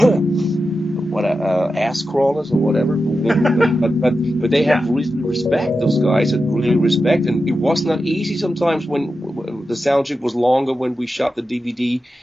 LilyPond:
<<
  \new Staff \with { instrumentName = "Tine electric piano" } { \time 4/4 \key ees \minor \tempo 4 = 72 r1 | r2 r16 <ges' bes'>16 <bes' des''>16 <ces'' ees''>8 r8. | r1 | }
  \new Staff \with { instrumentName = "Tine electric piano" } { \time 4/4 \key ees \minor <ees ges aes des' f'>2. <ees g bes des' g'>4 | <ees aes bes ces' ges'>2. <d aes bes cis' fes' fis'>4 | <ees ges aes des' f'>1 | }
>>